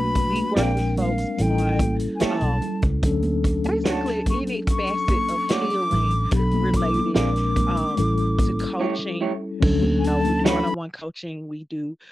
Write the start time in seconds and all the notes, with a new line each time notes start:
Already playing: B1 A3 D4 F#4 B4 B5
0.15 kick, closed hi-hat
0.35 closed hi-hat, high conga
0.55 A#1 G#3 C4 D4 F4 G#4 A#4 D5 G5, snare, closed hi-hat, high conga
0.77 snare, closed hi-hat
0.97 F5, closed hi-hat, high conga, low conga
1.18 closed hi-hat
1.38 A1 G3 C4 E4 A4, closed hi-hat, muted conga
1.42 C#4 G5
1.58 closed hi-hat, muted conga
1.79 kick, closed hi-hat, high conga
2.00 closed hi-hat
2.16 G#5
2.20 A3 E4 G4 C#5 A5, muted fingered electric bass stroke, snare, closed hi-hat, muted conga, high conga
2.41 B1, closed hi-hat
2.61 closed hi-hat, low conga
2.82 C#2, kick, closed hi-hat
3.02 D2 F#3 C#4 D4 A4, kick, closed hi-hat
3.22 closed hi-hat, muted conga, high conga
3.44 kick, closed hi-hat
3.64 closed hi-hat, high conga
3.84 A3 D4 F#4 C#5, snare, closed hi-hat, muted conga, high conga
3.90 A5
4.06 snare, closed hi-hat, muted conga
4.26 C#6, kick, closed hi-hat, high conga, low conga
4.47 closed hi-hat
4.67 C#6, kick, closed hi-hat
4.87 closed hi-hat, muted conga
5.08 kick, closed hi-hat, high conga
5.28 closed hi-hat
5.49 A3 D4 F#4 C#5, snare, closed hi-hat, muted conga, high conga
5.53 D6
5.70 closed hi-hat, muted conga
5.91 A1, closed hi-hat, low conga
6.11 closed hi-hat
6.31 B1 F#3 B3 D4 G4, kick, closed hi-hat
6.35 B5
6.39 A4
6.51 closed hi-hat, high conga
6.73 D6, kick, closed hi-hat
6.94 closed hi-hat, high conga
7.14 A#1 G#3 C4 D4 F4 G#4 A#4 D5 D6, snare, closed hi-hat, high conga
7.36 snare, closed hi-hat
7.56 kick, closed hi-hat, high conga, low conga
7.77 closed hi-hat
7.96 A1 G3 C#4 E4 A4, closed hi-hat, muted conga
8.17 closed hi-hat
8.39 kick, closed hi-hat, high conga
8.59 closed hi-hat
8.79 A3 E4 G4 C#5
9.21 A3 E4 G4 C#5
9.60 D2 F#3 C#4 D4 A4, kick, crash, muted conga, low conga
9.83 muted conga, high conga
9.99 G#5
10.04 A5, closed hi-hat
10.25 closed hi-hat, high conga
10.44 A3 D4 F#4 C#5 B5, snare, closed hi-hat, high conga
10.67 closed hi-hat